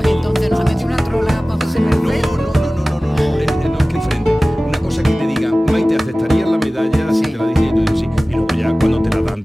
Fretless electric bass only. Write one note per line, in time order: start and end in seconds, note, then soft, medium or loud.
0.04 0.27 E1 medium
0.28 0.50 B1 medium
0.52 0.81 B1 medium
0.83 1.05 E1 medium
1.07 1.21 E1 medium
1.22 1.29 E1 medium
1.30 1.52 E1 medium
1.53 1.75 E2 medium
1.77 2.06 E2 medium
2.08 2.30 E1 loud
2.31 2.46 E1 medium
2.47 2.54 E1 medium
2.55 2.77 E1 loud
2.78 3.00 D2 loud
3.01 3.31 D2 loud
3.33 3.55 E1 loud
3.56 3.71 E1 medium
3.72 3.79 E1 medium
3.80 4.02 E1 loud
4.03 4.26 A1 medium
4.26 4.41 A1 medium
4.42 4.57 E1 medium
4.58 4.80 E1 loud
4.81 4.96 E1 medium
4.97 5.04 E1 medium
7.56 7.78 E1 medium
7.79 7.94 G#1 medium
7.95 8.25 E1 medium
8.27 8.41 E1 medium
8.50 8.80 E2 medium
8.81 9.03 E1 medium
9.04 9.19 G#1 medium
9.20 9.35 E1 medium